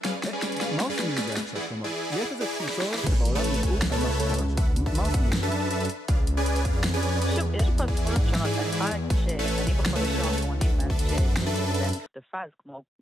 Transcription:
<<
  \new Staff \with { instrumentName = "Supersaw synth" } { \time 4/4 \key a \major \tempo 4 = 159 <cis' gis' b' d'' eis''>16 r8 <cis' gis' b' d'' gis''>8. <cis' gis' b' d'' eis''>16 r8 <cis' gis' b' d'' gis''>8. <cis' gis' b' d'' gis''>16 r8. | <e e' gis' d'' fis''>16 r8 <e e' gis' d'' gis''>8. <e e' gis' d'' fis''>16 r8 <e e' gis' d'' gis''>8 <e e' gis' d'' b''>4 <e e' gis' d'' b''>16 | <a a' b' cis'' gis''>16 r8 <a a' b' cis'' a''>8. <a a' b' cis'' gis''>16 r8 <a a' b' cis'' a''>8. <a a' b' cis'' a''>16 r8. | <d' a' b' e'' fis''>16 r8 <d' a' b' e'' a''>8. <d' a' b' e'' fis''>16 r8 <d' a' b' e'' a''>8. <d' a' b' e'' a''>16 r8. |
<cis' gis' b' d'' eis''>16 r8 <cis' gis' b' d'' gis''>8. <cis' gis' b' d'' eis''>16 r8 <cis' gis' b' d'' gis''>8. <cis' gis' b' d'' gis''>16 r8. | <e e' gis' d'' fis''>16 r8 <e e' gis' d'' gis''>8. <e e' d'' fis''>16 r8 <e e' gis' d'' gis''>8. <e e' gis' d'' gis''>16 r8. | <a a' b' cis'' gis''>16 r8 <a a' b' cis'' a''>8. <a a' b' cis''>16 r8 <a a' b' cis'' a''>8. <a a' b' cis'' a''>16 r8. | <d' a' b' e'' fis''>16 r8 <d' a' b' e'' a''>8. <d' a' b' e'' fis''>16 r8 <d' a' b' e'' a''>8. <d' a' b' e'' a''>16 r8. | }
  \new Staff \with { instrumentName = "Detuned saw bass" } { \clef bass \time 4/4 \key a \major r1 | r1 | a,,4. cis,2~ cis,8 | d,4 d,8 fis,2 r8 |
cis,4. eis,2 e,8~ | e,4 e,8 gis,2 e,8 | a,,4. cis,2~ cis,8 | d,4 d,8 fis,2 r8 | }
  \new DrumStaff \with { instrumentName = "Drums" } \drummode { \time 4/4 <hh sn>8 <hh sn>8 <hh sn>16 hh32 hh32 <hh sn>8 <hh sn>8 <hh sn>8 <hh sn>16 hh32 hh32 <hh sn>8 | r4 r4 r4 \tuplet 3/2 { sn8 sn8 sn8 } | <cymc hh bd>8 hh8 hh16 hh16 <hh bd>8 <hh sn>8 hh8 hh16 hh32 hh32 hh8 | <hh bd>8 hh16 bd16 hh16 hh16 <hh bd>8 <hh sn>8 hh8 hh16 hh32 hh32 hh8 |
<hh bd>8 hh8 hh16 hh16 <hh bd>8 <hh sn>8 hh8 hh16 hh32 hh32 hh8 | <hh bd>8 hh16 bd16 hh16 hh16 <hh bd>8 <hh sn>8 hh8 hh16 hh32 hh32 hh8 | <hh bd>8 hh8 hh16 hh16 <hh bd>8 <hh sn>8 hh8 hh16 hh32 hh32 hh8 | <hh bd>8 hh16 bd16 hh16 hh16 <hh bd>8 <hh sn>8 hh8 hh16 hh32 hh32 hh8 | }
>>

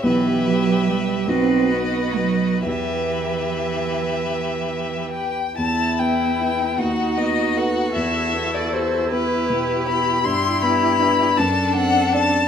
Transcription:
<<
  \new Staff \with { instrumentName = "Violin" } { \time 6/8 \key e \minor \tempo 4. = 51 e''4. dis''4. | e''2~ e''8 g''8 | a''8 g''4 fis''8 dis''8 fis''8 | e''8. d''16 c''8 b'4 b''8 |
c'''8 b''4 a''8 fis''8 a''8 | }
  \new Staff \with { instrumentName = "Violin" } { \time 6/8 \key e \minor b'4. b'4. | b'2~ b'8. r16 | e'4. fis'4.~ | fis'4. g'4. |
g'4. a'4. | }
  \new Staff \with { instrumentName = "Viola" } { \time 6/8 \key e \minor g'4. fis'4. | g'2~ g'8. r16 | b4. dis'4. | e'2. |
e'4. d'4. | }
  \new Staff \with { instrumentName = "Cello" } { \time 6/8 \key e \minor e8 fis8 g8 c'8 b8 fis8 | e2~ e8 r8 | e'4. fis'4. | a'4. g'4. |
e'4. d'4. | }
  \new Staff \with { instrumentName = "Grand piano" } { \time 6/8 \key e \minor <b,, b e' g'>4. <b,, b dis' fis'>4. | <e, b e' g'>2. | e,8 b8 <e' b'>8 dis,8 b8 <a' b'>8 | e,8 b8 g'8 b8 b,8 b8 |
g,8 b8 <d' b'>8 fis,8 c'8 <d' d''>8 | }
>>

